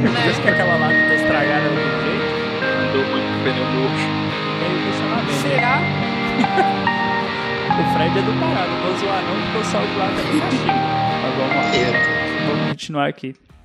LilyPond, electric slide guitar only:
\new Staff \with { instrumentName = "Electric slide guitar" } { \time 6/8 \key ees \major \tempo 4. = 47 r8 ees''8 ees''8 d''8 bes'4 | c''4 r2 | r8 f''4 g''8 bes''4 | aes''4 r2 |
r8 g''4 f''8 ees''4 | }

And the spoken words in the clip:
É por Né? isso que aquela lata tá estragada daquele jeito? Andou muito com pneu murcho. Fica aí o questionamento. hein? Será? O Fred é do Pará, não vou zoar não, porque o sol de lá também castiga. Mas vamos lá, vamos, vamos continuar aqui.